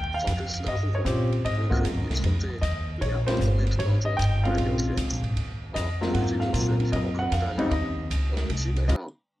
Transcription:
0.00 0.26 D#2 medium
0.00 0.15 G5 loud
0.14 0.68 F5 medium
0.27 0.65 F2 medium
0.27 kick soft
0.27 hi-hat pedal medium
0.27 ride medium
0.54 ride soft
0.66 1.04 G2 medium
0.66 0.91 D#5 medium
0.66 kick soft
0.66 ride medium
0.95 1.00 C#5 medium
1.05 1.43 A#2 medium
1.05 1.29 C4 medium
1.05 1.28 C#4 medium
1.05 1.29 F4 medium
1.05 1.29 G4 medium
1.05 1.46 C5 medium
1.05 kick soft
1.05 hi-hat pedal medium
1.05 ride medium
1.32 ride soft
1.45 1.83 G#2 medium
1.45 2.58 D#5 medium
1.45 kick soft
1.45 ride medium
1.70 1.82 A#3 medium
1.70 1.82 C4 medium
1.70 1.82 F4 medium
1.70 1.82 F#4 medium
1.70 kick medium
1.84 1.96 F#2 medium
1.84 kick soft
1.84 hi-hat pedal medium
1.84 ride medium
1.96 2.09 D#2 medium
2.09 2.22 C2 medium
2.09 snare medium
2.09 ride soft
2.23 2.61 F2 medium
2.23 kick soft
2.23 ride medium
2.61 3.00 D#2 medium
2.61 2.98 D#5 medium
2.61 kick soft
2.61 hi-hat pedal medium
2.61 ride medium
3.01 3.39 A#1 medium
3.01 3.25 C#5 medium
3.01 kick soft
3.01 ride medium
3.27 3.39 G3 medium
3.27 3.39 C4 medium
3.27 3.39 C#4 medium
3.27 3.39 F4 medium
3.27 3.75 C5 medium
3.27 snare medium
3.27 ride medium
3.39 3.78 G1 medium
3.39 hi-hat pedal medium
3.67 ride soft
3.79 4.17 G#1 medium
3.79 3.85 C#5 medium
3.79 kick soft
3.79 ride medium
4.05 4.19 D#5 medium
4.17 4.57 G1 medium
4.17 4.45 G5 medium
4.17 kick soft
4.17 hi-hat pedal medium
4.17 ride medium
4.43 4.94 G#3 medium
4.43 4.94 C4 medium
4.43 4.95 C#4 medium
4.43 4.95 F4 medium
4.43 5.18 F5 medium
4.43 ride soft
4.57 4.96 A#1 medium
4.57 kick soft
4.57 ride medium
4.97 5.10 C#2 medium
4.97 kick soft
4.97 hi-hat pedal medium
4.97 ride medium
5.10 5.22 A#1 soft
5.23 5.35 G#1 medium
5.23 ride soft
5.36 5.74 D#2 medium
5.36 kick soft
5.36 ride medium
5.74 6.13 F2 medium
5.74 6.15 D#5 medium
5.74 kick soft
5.74 hi-hat pedal medium
5.74 ride medium
6.01 6.51 F#3 medium
6.01 6.51 A#3 medium
6.01 6.51 C4 medium
6.01 6.51 F4 medium
6.01 snare medium
6.14 6.52 G#2 medium
6.14 6.20 F#5 medium
6.14 kick soft
6.14 ride medium
6.40 6.89 F5 medium
6.40 snare soft
6.53 6.91 A#2 medium
6.53 7.13 F#3 medium
6.53 7.13 A#3 medium
6.53 7.13 C4 medium
6.53 7.13 F4 medium
6.53 kick soft
6.53 hi-hat pedal medium
6.53 ride medium
6.80 ride soft
6.92 7.30 F#2 medium
6.92 6.98 D#5 medium
6.92 kick soft
6.92 ride medium
7.19 7.31 F#5 medium
7.31 7.70 F2 medium
7.31 7.72 F5 medium
7.31 kick soft
7.31 hi-hat pedal medium
7.31 ride medium
7.58 7.69 G3 medium
7.58 7.70 C4 medium
7.58 7.70 C#4 medium
7.58 7.70 D#4 medium
7.58 ride soft
7.71 8.09 D#2 medium
7.71 8.86 D#5 medium
7.71 kick soft
7.71 ride medium
8.10 8.48 C#2 medium
8.10 kick soft
8.10 hi-hat pedal medium
8.10 ride medium
8.37 snare medium
8.37 ride soft
8.49 8.87 C2 medium
8.49 kick soft
8.49 ride medium
8.76 ride soft
8.88 8.96 D#2 medium
8.88 8.96 G3 medium
8.88 8.96 C4 medium
8.88 8.96 C#4 medium
8.88 8.96 F4 medium
8.88 8.96 D#5 medium
8.88 kick soft
8.88 hi-hat pedal soft
8.88 ride medium

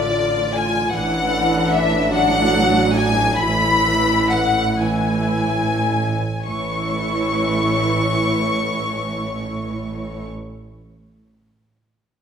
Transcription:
0.00 0.89 A1 medium
0.00 0.89 A2 medium
0.00 0.93 D3 medium
0.00 0.91 F4 medium
0.00 0.52 D5 loud
0.00 0.54 D5 loud
0.54 0.93 G#5 loud
0.93 6.13 A1 loud
0.93 6.13 A2 loud
0.93 2.08 E3 loud
0.93 3.38 D4 loud
0.93 1.70 F#5 loud
0.93 1.72 F#5 loud
1.72 2.11 E5 loud
2.10 3.37 F#3 loud
2.10 2.94 F#5 loud
2.10 2.93 F#5 loud
2.95 3.37 G#5 loud
2.95 3.39 G#5 loud
3.38 4.79 E3 medium
3.38 4.79 E4 loud
3.38 4.31 B5 loud
4.31 4.81 F#5 loud
4.80 6.14 E3 medium
4.80 6.15 E4 medium
4.80 6.46 G#5 loud
4.80 6.47 G#5 medium
6.44 10.26 A1 medium
6.44 10.27 A2 medium
6.44 10.25 E3 loud
6.44 10.26 E4 medium
6.44 10.28 C#5 medium
6.44 10.26 C#6 loud

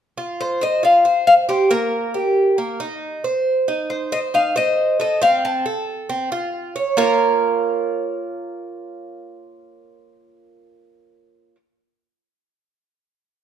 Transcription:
0.18 0.60 F4 medium
0.41 0.63 C5 medium
0.61 0.83 C5 medium
0.61 0.83 D#5 medium
0.83 1.04 F4 medium
0.83 1.25 F5 loud
1.05 1.48 C5 medium
1.27 1.33 F5 loud
1.49 1.70 G4 medium
1.49 1.71 C5 medium
1.71 2.13 A#3 medium
1.71 2.54 A#4 medium
2.14 2.57 G4 medium
2.58 2.79 A#3 medium
2.80 3.23 D#4 medium
3.24 3.67 C5 medium
3.68 4.11 D#4 medium
3.90 4.10 C5 medium
4.12 4.33 C5 medium
4.12 4.18 D#5 medium
4.34 4.55 D#4 medium
4.34 4.57 F5 medium
4.56 4.98 C5 medium
4.56 5.00 D#5 medium
5.00 5.21 A4 medium
5.00 5.22 D#5 medium
5.22 5.64 C4 medium
5.22 5.43 F5 loud
5.45 5.85 A5 medium
5.66 6.08 A4 medium
6.09 6.31 C4 medium
6.32 6.74 F4 medium
6.76 6.97 C#5 medium
6.97 11.55 A#3 medium
6.97 11.56 F4 medium
6.97 11.56 A#4 loud
6.97 11.56 C#5 medium

